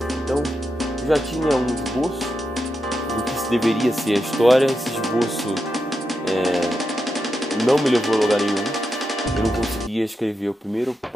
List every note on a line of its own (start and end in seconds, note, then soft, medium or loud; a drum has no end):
0.00 0.79 D2 loud
0.00 0.79 A#3 medium
0.00 3.58 C4 medium
0.00 9.23 D4 medium
0.00 0.80 F4 medium
0.00 0.80 G4 medium
0.00 0.80 G#4 medium
0.00 0.02 C5 medium
0.00 0.78 C5 medium
0.00 0.02 D5 medium
0.00 0.79 D5 loud
0.00 closed hi-hat soft
0.00 riser medium
0.09 0.19 C4 medium
0.09 snare medium
0.09 closed hi-hat medium
0.09 cabasa soft
0.27 0.43 F4 medium
0.27 closed hi-hat medium
0.27 cabasa soft
0.36 cabasa medium
0.45 0.62 C4 medium
0.45 snare medium
0.45 closed hi-hat medium
0.45 cabasa soft
0.63 closed hi-hat medium
0.63 cabasa soft
0.79 1.85 A#1 loud
0.79 1.39 A#3 medium
0.79 0.96 C4 medium
0.79 1.40 F4 medium
0.79 1.40 G4 medium
0.79 1.40 G#4 medium
0.79 1.40 C5 medium
0.79 1.41 D5 medium
0.79 snare medium
0.79 closed hi-hat medium
0.79 cabasa soft
0.98 closed hi-hat medium
1.15 snare medium
1.15 closed hi-hat medium
1.15 cabasa soft
1.24 cabasa medium
1.33 1.49 F4 medium
1.33 closed hi-hat medium
1.41 2.19 A#3 medium
1.41 2.19 F4 medium
1.41 2.19 G4 medium
1.41 2.19 G#4 medium
1.41 2.20 C5 medium
1.41 2.20 D5 loud
1.41 closed hi-hat soft
1.51 snare medium
1.51 closed hi-hat medium
1.51 cabasa soft
1.68 1.84 C4 medium
1.68 closed hi-hat medium
1.68 cabasa soft
1.77 cabasa medium
1.86 2.40 A#1 loud
1.86 snare medium
1.86 closed hi-hat medium
1.86 cabasa soft
2.03 2.19 G4 medium
2.03 closed hi-hat medium
2.03 cabasa soft
2.20 2.80 A#3 medium
2.20 2.81 F4 medium
2.20 2.81 G4 medium
2.20 2.81 G#4 medium
2.20 2.81 C5 medium
2.20 2.82 D5 medium
2.20 snare medium
2.20 closed hi-hat medium
2.20 cabasa soft
2.39 3.46 D2 loud
2.39 closed hi-hat medium
2.56 2.72 C4 loud
2.56 snare medium
2.56 closed hi-hat medium
2.56 cabasa soft
2.66 cabasa medium
2.74 2.90 G#4 medium
2.74 closed hi-hat medium
2.83 3.08 A#3 medium
2.83 3.08 F4 medium
2.83 3.08 G4 medium
2.83 3.08 G#4 medium
2.83 3.08 C5 medium
2.83 3.08 D5 loud
2.83 closed hi-hat soft
2.92 3.01 C4 medium
2.92 snare medium
2.92 closed hi-hat medium
2.92 cabasa soft
3.09 3.34 A#3 medium
3.09 3.26 F4 medium
3.09 3.34 F4 medium
3.09 3.34 G4 medium
3.09 3.34 G#4 medium
3.09 3.34 C5 medium
3.09 3.35 D5 medium
3.09 closed hi-hat medium
3.09 cabasa soft
3.18 cabasa medium
3.27 3.43 C5 medium
3.27 snare medium
3.27 closed hi-hat medium
3.27 cabasa soft
3.35 3.60 A#3 medium
3.35 3.60 F4 medium
3.35 3.60 G4 medium
3.35 3.60 G#4 medium
3.35 3.61 C5 medium
3.35 3.61 D5 medium
3.45 3.61 C2 medium
3.45 closed hi-hat medium
3.45 cabasa soft
3.61 4.67 D#1 loud
3.61 4.22 D#3 medium
3.61 9.23 F3 medium
3.61 4.22 A#3 medium
3.61 3.78 D4 medium
3.61 9.23 D#4 medium
3.61 4.22 F4 medium
3.61 9.23 G4 medium
3.61 4.23 G4 medium
3.61 4.23 D5 medium
3.61 snare medium
3.61 closed hi-hat medium
3.61 cabasa soft
3.80 snare medium
3.80 closed hi-hat medium
3.98 snare medium
3.98 closed hi-hat medium
3.98 cabasa soft
4.07 cabasa medium
4.15 4.31 F4 medium
4.15 snare medium
4.15 closed hi-hat medium
4.23 4.31 D#3 medium
4.23 4.31 A#3 medium
4.23 4.32 F4 medium
4.23 4.32 G4 medium
4.23 4.32 C5 loud
4.23 closed hi-hat soft
4.32 4.92 D#3 medium
4.32 4.92 A#3 medium
4.32 4.49 D4 medium
4.32 4.93 F4 medium
4.32 4.93 G4 medium
4.32 4.93 D5 medium
4.32 snare medium
4.32 closed hi-hat medium
4.32 cabasa soft
4.51 snare medium
4.51 closed hi-hat medium
4.51 cabasa soft
4.60 cabasa medium
4.68 5.23 D#1 loud
4.68 snare medium
4.68 closed hi-hat medium
4.68 cabasa soft
4.86 5.02 F4 medium
4.86 snare medium
4.86 closed hi-hat medium
4.86 cabasa soft
4.94 5.01 D#3 medium
4.94 5.02 A#3 medium
4.94 5.02 F4 medium
4.94 5.03 G4 medium
4.94 5.03 C5 loud
5.02 5.63 D#3 medium
5.02 5.63 A#3 medium
5.02 5.20 D4 medium
5.02 5.64 F4 medium
5.02 5.64 G4 medium
5.02 5.64 D5 medium
5.02 snare medium
5.02 closed hi-hat medium
5.02 cabasa medium
5.21 6.44 G1 loud
5.21 snare medium
5.21 closed hi-hat medium
5.39 snare medium
5.39 closed hi-hat medium
5.39 cabasa soft
5.48 cabasa medium
5.57 5.73 F4 medium
5.57 snare medium
5.57 closed hi-hat medium
5.64 5.72 D#3 medium
5.64 5.73 A#3 medium
5.64 5.73 F4 medium
5.64 5.73 G4 medium
5.64 5.74 C5 loud
5.64 closed hi-hat soft
5.73 6.33 D#3 medium
5.73 6.34 A#3 medium
5.73 5.90 D4 medium
5.73 6.34 F4 medium
5.73 6.34 G4 medium
5.73 6.35 D5 medium
5.73 snare medium
5.73 closed hi-hat medium
5.73 cabasa soft
5.92 snare medium
5.92 closed hi-hat medium
5.92 cabasa soft
6.01 cabasa medium
6.10 snare medium
6.10 closed hi-hat medium
6.10 cabasa soft
6.27 6.43 F4 medium
6.27 snare medium
6.27 closed hi-hat medium
6.27 cabasa soft
6.35 6.43 D#3 medium
6.35 6.43 A#3 medium
6.35 6.44 F4 medium
6.35 6.44 G4 medium
6.35 6.44 C5 loud
6.44 7.49 D#1 loud
6.44 6.78 D#3 medium
6.44 6.79 A#3 medium
6.44 6.61 D4 medium
6.44 6.79 F4 medium
6.44 6.79 G4 medium
6.44 6.80 D5 medium
6.44 snare medium
6.44 closed hi-hat loud
6.44 cabasa medium
6.54 snare medium
6.62 snare loud
6.62 closed hi-hat medium
6.71 snare medium
6.79 7.13 D#3 medium
6.79 7.14 A#3 medium
6.79 6.96 D4 medium
6.79 7.14 F4 medium
6.79 7.15 G4 medium
6.79 7.15 D5 medium
6.79 snare loud
6.79 closed hi-hat loud
6.79 cabasa medium
6.89 snare medium
6.89 cabasa medium
6.98 snare loud
6.98 closed hi-hat medium
7.07 snare medium
7.07 closed hi-hat soft
7.14 7.48 D#3 medium
7.14 7.49 A#3 medium
7.14 7.31 D4 medium
7.14 7.49 F4 medium
7.14 7.50 G4 medium
7.14 7.50 D5 medium
7.14 snare medium
7.14 closed hi-hat medium
7.14 cabasa soft
7.24 snare medium
7.33 snare loud
7.33 closed hi-hat medium
7.33 cabasa soft
7.42 snare medium
7.42 cabasa medium
7.49 8.05 D#1 loud
7.49 7.84 D#3 medium
7.49 7.84 A#3 medium
7.49 7.67 D4 medium
7.49 7.85 F4 medium
7.49 7.85 G4 medium
7.49 7.85 D5 medium
7.49 snare medium
7.49 closed hi-hat loud
7.49 cabasa medium
7.60 snare loud
7.69 snare loud
7.69 closed hi-hat medium
7.69 cabasa soft
7.78 snare medium
7.85 8.01 D#3 medium
7.85 8.02 A#3 medium
7.85 8.02 D4 medium
7.85 8.02 F4 medium
7.85 8.03 G4 medium
7.85 8.03 D5 loud
7.85 snare loud
7.85 closed hi-hat loud
7.85 cabasa medium
7.95 snare medium
8.02 9.26 G1 loud
8.02 8.19 D#3 medium
8.02 8.19 A#3 medium
8.02 8.20 D4 medium
8.02 8.20 F4 medium
8.02 8.20 G4 medium
8.02 8.21 D5 loud
8.02 snare loud
8.02 closed hi-hat medium
8.02 cabasa soft
8.13 snare medium
8.13 closed hi-hat soft
8.20 8.36 D#3 medium
8.20 8.37 A#3 medium
8.20 8.37 D4 medium
8.20 8.37 F4 medium
8.20 8.38 G4 medium
8.20 8.38 D5 loud
8.20 snare loud
8.20 closed hi-hat loud
8.20 cabasa medium
8.31 snare medium
8.31 cabasa medium
8.37 8.54 D#3 medium
8.37 8.55 A#3 medium
8.37 8.55 D4 medium
8.37 8.55 F4 medium
8.37 8.55 G4 medium
8.37 8.56 D5 medium
8.37 snare loud
8.37 closed hi-hat medium
8.37 cabasa soft
8.48 snare medium
8.48 closed hi-hat soft
8.55 8.72 D#3 medium
8.55 8.72 A#3 medium
8.55 8.73 D4 medium
8.55 8.73 F4 medium
8.55 8.73 G4 medium
8.55 8.73 D5 medium
8.55 snare loud
8.55 closed hi-hat loud
8.55 swell medium
8.55 cabasa medium
8.66 snare medium
8.66 closed hi-hat soft
8.73 8.89 D#3 medium
8.73 8.90 A#3 medium
8.73 8.90 D4 medium
8.73 8.91 F4 medium
8.73 8.91 G4 medium
8.73 8.91 D5 medium
8.73 snare loud
8.73 closed hi-hat medium
8.73 cabasa soft
8.83 snare medium
8.83 cabasa medium
8.91 9.07 D#3 medium
8.91 9.08 A#3 medium
8.91 9.08 D4 medium
8.91 9.08 F4 medium
8.91 9.09 G4 medium
8.91 9.09 D5 loud
8.91 snare loud
8.91 closed hi-hat medium
8.91 cabasa soft
9.01 snare loud
9.08 9.25 D#3 medium
9.08 9.25 A#3 medium
9.08 9.26 D4 medium
9.08 9.25 F4 medium
9.08 9.26 G4 medium
9.08 9.27 D5 loud
9.08 snare loud
9.08 closed hi-hat medium
9.08 cabasa soft
9.19 snare medium
9.26 9.88 A#1 loud
9.26 9.86 A#3 medium
9.26 9.43 C4 medium
9.26 9.88 C4 medium
9.26 9.88 D4 medium
9.26 9.87 F4 medium
9.26 9.87 G4 medium
9.26 9.87 G#4 medium
9.26 9.87 C5 medium
9.26 9.88 D5 medium
9.26 kick loud
9.26 closed hi-hat loud
9.26 closed hi-hat medium
9.26 sub drop medium
9.26 cabasa soft
9.36 cross-stick medium
9.45 kick medium
9.45 closed hi-hat medium
9.54 cross-stick soft
9.63 snare loud
9.63 closed hi-hat medium
9.63 open hi-hat medium
9.63 cabasa soft
9.72 closed hi-hat soft
9.72 cabasa medium
9.80 9.88 F4 medium
9.80 closed hi-hat medium